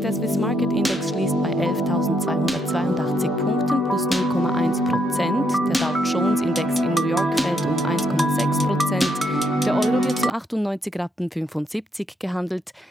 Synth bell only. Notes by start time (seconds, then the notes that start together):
0.44 D6
0.64 B5
1.66 B5
2.27 D6
2.68 E6
3.70 D6
3.90 B5
4.93 B5
5.54 D6
5.95 E6
6.97 D6
7.17 B5
8.19 B5
8.80 D6
9.21 E6
10.23 D6